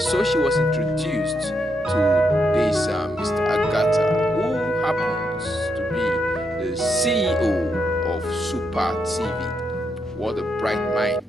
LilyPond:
<<
  \new Staff \with { instrumentName = "Harp" } { \time 4/4 \key e \major \tempo 4 = 66 <aes' b' ees'' e'' gis'' b''>2 <dis'' gis'' b'' dis'''>4. <e'' a'' cis''' e'''>8 | <dis'' gis'' b'' dis'''>4. <cis'' fis'' a'' cis'''>2 <fis' b' dis'' fis''>8 | <gis' cis'' e'' gis''>4. <cis'' fis'' a'' cis'''>8 <b' e'' gis'' b''>4. <fis' b' dis'' fis''>8 | }
  \new Staff \with { instrumentName = "Harp" } { \clef bass \time 4/4 \key e \major <b,, gis>8 dis8 cis'8 gis8 fis,8 dis8 cis'8 gis8 | a,,8 e8 b8 a8 e,8 e8 b8 a8 | e,8 fis8 b8 gis8 b,8 fis8 b8 gis8 | }
  \new Staff \with { instrumentName = "Flute" } { \time 4/4 \key e \major b'8 r8 dis''8 cis''8 b'8 gis'8 fis'8 gis'8 | a'4 b'4 cis''8 b'8 e''8 dis''8 | cis''8 b'8 gis'8 a'8 b'8 r8 gis'4 | }
>>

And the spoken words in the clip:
so she was introduced to this uh, Mr. Agata, who happens to be the CEO of Super TV. What a bright mind